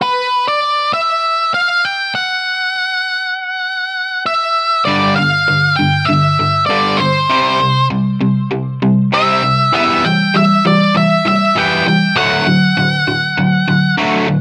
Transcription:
0.02 lead electric guitar B4
0.48 lead electric guitar D5
0.94 lead electric guitar E5
1.54 lead electric guitar F5
1.85 lead electric guitar G5
2.15 lead electric guitar F#5
4.26 lead electric guitar E5
4.85 overdriven electric guitar G2 D3 G3, lead electric guitar D5
5.16 overdriven electric guitar G2 D3, lead electric guitar F5
5.48 overdriven electric guitar G2 D3
5.76 overdriven electric guitar G2 D3, lead electric guitar G5
6.05 overdriven electric guitar G2, lead electric guitar E5
6.09 overdriven electric guitar D3
6.39 overdriven electric guitar G2 D3
6.66 overdriven electric guitar G2 D3, lead electric guitar D5
6.70 overdriven electric guitar G3
6.97 overdriven electric guitar G2 D3, lead electric guitar C5
7.30 overdriven electric guitar C3 G3 C4
7.60 overdriven electric guitar C3 G3
7.90 overdriven electric guitar C3 G3
8.21 overdriven electric guitar C3 G3
8.51 overdriven electric guitar C3 G3
8.82 overdriven electric guitar C3 G3
9.12 overdriven electric guitar C3 G3 C4, lead electric guitar E5
9.43 overdriven electric guitar C3 G3
9.73 overdriven electric guitar E3 G3 B3, lead electric guitar E5
10.04 overdriven electric guitar E3 G3, lead electric guitar G5
10.34 overdriven electric guitar E3 G3, lead electric guitar E5
10.65 overdriven electric guitar E3 G3, lead electric guitar D5
10.95 overdriven electric guitar E3 G3, lead electric guitar E5
11.25 overdriven electric guitar E3 G3, lead electric guitar E5
11.55 overdriven electric guitar E3 G3 B3, lead electric guitar G5
11.86 overdriven electric guitar E3 G3, lead electric guitar G5
12.16 overdriven electric guitar D3 F#3 A3, lead electric guitar F#5
12.47 overdriven electric guitar D3 F#3
12.77 overdriven electric guitar D3 F#3
13.07 overdriven electric guitar D3 F#3
13.37 overdriven electric guitar D3 F#3
13.68 overdriven electric guitar D3 F#3
13.98 overdriven electric guitar D3 F#3 A3
14.28 overdriven electric guitar D3 F#3

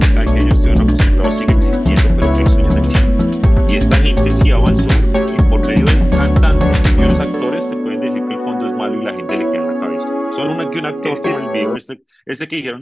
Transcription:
Already playing: synth keys A3 D4 C#5
0.02 kick, clap, closed hi-hat, shaker
0.15 kalimba F#4
0.26 analog synth bass B1, synth keys A3 D4 C#5, shaker
0.40 kalimba D4, closed hi-hat, shaker
0.51 kick, closed hi-hat, shaker
0.64 analog synth bass B1, kalimba F#4
0.75 high conga, low conga, shaker
0.88 kalimba D4, closed hi-hat, shaker
1.00 analog synth bass F#1, kick, clap, closed hi-hat, high conga, shaker
1.13 kalimba F#4
1.24 synth keys A3 D4 C#5, shaker
1.37 closed hi-hat, shaker
1.48 analog synth bass C#2, synth keys B3 E4 C#5, kalimba C#4, kick, closed hi-hat, high conga, shaker
1.73 kalimba B3, shaker
1.86 analog synth bass C#2, closed hi-hat, high conga, low conga, shaker
1.97 kalimba B3, kick, clap, closed hi-hat, shaker
2.10 low conga
2.22 analog synth bass C#2, synth keys B3 E4 C#5, kalimba B4, shaker
2.35 closed hi-hat, shaker
2.46 kalimba A3, kick, closed hi-hat, shaker
2.59 analog synth bass C#2
2.70 kalimba A3, low conga, shaker
2.83 closed hi-hat, high conga, shaker
2.95 analog synth bass G1, kalimba B3, kick, clap, closed hi-hat, shaker
3.08 high conga
3.19 kalimba A3, low conga, shaker
3.32 closed hi-hat, shaker
3.43 analog synth bass A1, synth keys A3 G4 C#5, kick, closed hi-hat, high conga, shaker
3.57 kalimba B3, kick
3.68 shaker
3.81 analog synth bass A1, kalimba C#4, closed hi-hat, high conga, shaker
3.92 kick, clap, closed hi-hat, shaker
4.05 kalimba F#4
4.17 analog synth bass A1, synth keys A3 G4 C#5, shaker
4.30 kalimba C#4, closed hi-hat, shaker
4.41 kick, closed hi-hat, shaker
4.54 analog synth bass A1, kalimba F#4
4.66 high conga, low conga, shaker
4.79 kalimba C#4, closed hi-hat, shaker
4.90 analog synth bass A2, kick, clap, closed hi-hat, high conga, shaker
5.03 kalimba F#4
5.14 synth keys A3 G4 C#5, shaker
5.28 closed hi-hat, shaker
5.39 analog synth bass D2, synth keys F#3 D4 C#5, kalimba D4, kick, closed hi-hat, high conga, shaker
5.63 kalimba B3, shaker
5.76 analog synth bass D2, closed hi-hat, high conga, low conga, shaker
5.87 kalimba B3, kick, clap, closed hi-hat, shaker
6.01 low conga
6.12 analog synth bass D2, synth keys F#3 D4 C#5, kalimba B4, shaker
6.25 closed hi-hat, shaker
6.36 kalimba A3, kick, closed hi-hat, high conga, shaker
6.49 analog synth bass D2
6.61 synth keys F#3 D4 C#5, kalimba B4, low conga, shaker
6.74 kick, clap, closed hi-hat, high conga, shaker
6.85 analog synth bass D2, kalimba D4, kick, clap, closed hi-hat, shaker
6.98 synth keys F#3 D4 C#5, kalimba F#4, high conga
7.09 kalimba B3, low conga, shaker
7.22 kalimba F#4, closed hi-hat, shaker
7.34 synth keys B3 D4 A4 C#5, analog synth pad B3 F#4 C#5
9.29 synth keys B3 E4 C#5, analog synth pad C#4 G#4
11.24 analog synth pad A3 E4 B4, synth keys A3 G4 C#5

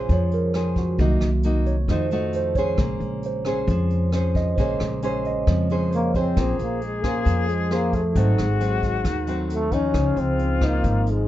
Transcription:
Already playing: tine electric piano C#3 G#3 F4 G#4 C5 C#5, nylon-string guitar C#4 G#4 C5
0.09 upright bass F2, nylon-string guitar F3, kick, closed hi-hat
0.13 tine electric piano C#5
0.31 tine electric piano A#4, closed hi-hat
0.54 nylon-string guitar C#4 G#4 C5, cross-stick, closed hi-hat
0.58 tine electric piano G#4
0.76 tine electric piano F#4, kick, closed hi-hat
0.98 upright bass C2, nylon-string guitar C3 A#3 D#4 F#4, tine electric piano D#3 F#3 A#3, kick, closed hi-hat
1.21 upright bass C2, cross-stick, closed hi-hat
1.43 nylon-string guitar A#3 D#4 F#4, closed hi-hat
1.66 tine electric piano C#5, closed hi-hat
1.88 upright bass F2, tine electric piano D#3 A3 C5, nylon-string guitar F3 A3 D#4 F#4, kick, cross-stick, closed hi-hat
2.11 nylon-string guitar A3 D#4 F#4, closed hi-hat
2.33 tine electric piano C5, closed hi-hat
2.55 nylon-string guitar C#4 G#4 C5, tine electric piano C#5, kick, closed hi-hat
2.76 upright bass A#1, tine electric piano C#3 G#3, nylon-string guitar A#3, kick, cross-stick, closed hi-hat
3.00 upright bass A#1, closed hi-hat
3.23 tine electric piano C5, closed hi-hat
3.45 nylon-string guitar C#4 G#4 C5, cross-stick, closed hi-hat
3.67 upright bass F2, nylon-string guitar F3, kick, closed hi-hat
3.90 closed hi-hat
4.12 nylon-string guitar C#4 G#4 C5, cross-stick, closed hi-hat
4.35 tine electric piano D#5, kick, closed hi-hat
4.56 upright bass A#1, tine electric piano C#3 G#3 C5, nylon-string guitar A#3 C#4 G#4, kick, closed hi-hat
4.60 nylon-string guitar C5, tine electric piano C#5
4.80 upright bass A#1, cross-stick, closed hi-hat
5.02 nylon-string guitar C#4 G#4 C5, tine electric piano C#5, closed hi-hat
5.25 tine electric piano D#5, closed hi-hat
5.47 upright bass F2, tine electric piano C#3 G#3 C4, nylon-string guitar F3, kick, cross-stick, closed hi-hat
5.69 nylon-string guitar C#4 G#4 C5, closed hi-hat
5.91 trombone A#3, tine electric piano C5, closed hi-hat
5.96 tine electric piano C#5
6.14 trombone C4, nylon-string guitar G#4 C5, kick, closed hi-hat
6.35 upright bass A#1, nylon-string guitar A#3, tine electric piano C#4 F4 G#4, flute G#4, kick, cross-stick, closed hi-hat
6.41 tine electric piano C5
6.59 upright bass A#1, trombone A#3, closed hi-hat
6.81 trombone G#3, closed hi-hat
7.04 trombone A#3, nylon-string guitar C#4 G#4 C5, kick, cross-stick, closed hi-hat
7.25 upright bass F2, nylon-string guitar F3, kick, closed hi-hat
7.48 trombone G#3, closed hi-hat
7.71 trombone A#3, nylon-string guitar C#4 G#4 C5, cross-stick, closed hi-hat
7.93 trombone A3, kick, closed hi-hat
8.13 upright bass G#1, nylon-string guitar G#2 F#3 A3 C4, tine electric piano D#4 F#4, flute F#4, kick, closed hi-hat
8.17 tine electric piano A4 C5
8.38 upright bass G#1, trombone G#3, cross-stick, closed hi-hat
8.60 nylon-string guitar F#3 C4, closed hi-hat
8.82 kick, closed hi-hat
9.04 upright bass D#2, nylon-string guitar D#3, kick, cross-stick, closed hi-hat
9.27 nylon-string guitar F#3 A3 C4, closed hi-hat
9.50 trombone A3, closed hi-hat
9.72 nylon-string guitar F3 D#4, trombone C#4, kick, closed hi-hat
9.88 tine electric piano D#4, flute F#4
9.94 upright bass C#2, nylon-string guitar C#3, tine electric piano F4 G#4 C5, flute F4, kick, cross-stick, closed hi-hat
10.16 upright bass C#2, trombone C4, closed hi-hat
10.39 closed hi-hat
10.61 nylon-string guitar F3 C4 D#4, kick, cross-stick, closed hi-hat
10.66 trombone A#3
10.84 upright bass G#1, nylon-string guitar G#2, kick, closed hi-hat
11.06 closed hi-hat
11.12 trombone G#3

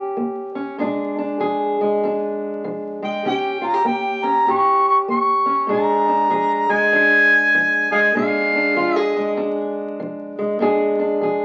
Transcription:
Already playing: steel-string acoustic guitar A#2 C#4 G4
0.17 steel-string acoustic guitar A#3
0.55 steel-string acoustic guitar C#4
0.79 steel-string acoustic guitar A#2 G#3 D4 G#4
1.18 steel-string acoustic guitar D4
1.40 steel-string acoustic guitar F3 G#4
1.81 steel-string acoustic guitar G#3
2.04 steel-string acoustic guitar F2 D4
2.64 steel-string acoustic guitar F3
3.02 steel-string acoustic guitar G#3, harmonica G5
3.25 steel-string acoustic guitar D#3 C#4 G4, harmonica G5
3.61 steel-string acoustic guitar F4
3.66 harmonica A#5
3.74 steel-string acoustic guitar G4
3.85 steel-string acoustic guitar A#3 G4, harmonica G5
4.23 steel-string acoustic guitar C#4, harmonica A#5
4.47 steel-string acoustic guitar A#2 G4
4.52 harmonica C#6
4.88 harmonica C#6
5.08 steel-string acoustic guitar A#3, harmonica C#6
5.46 steel-string acoustic guitar C#4
5.67 steel-string acoustic guitar A#2 G#3 D4 G#4
5.73 harmonica A#5
6.08 steel-string acoustic guitar D4
6.30 steel-string acoustic guitar F3 G#4
6.69 steel-string acoustic guitar G#3, harmonica G#5
6.92 steel-string acoustic guitar F2 D4
7.55 steel-string acoustic guitar F3
7.92 steel-string acoustic guitar G#3, harmonica D#5 F5 G#5
8.15 steel-string acoustic guitar A#2 G#3 D4 G#4, harmonica F5
8.55 steel-string acoustic guitar D4
8.76 steel-string acoustic guitar F3 F4
8.96 steel-string acoustic guitar G#4, harmonica D#5
9.16 steel-string acoustic guitar G#3
9.37 steel-string acoustic guitar F2 D4
10.00 steel-string acoustic guitar F3
10.39 steel-string acoustic guitar G#3
10.59 steel-string acoustic guitar A#2 G#3 D4 G#4
10.99 steel-string acoustic guitar D4
11.21 steel-string acoustic guitar F3 G#4

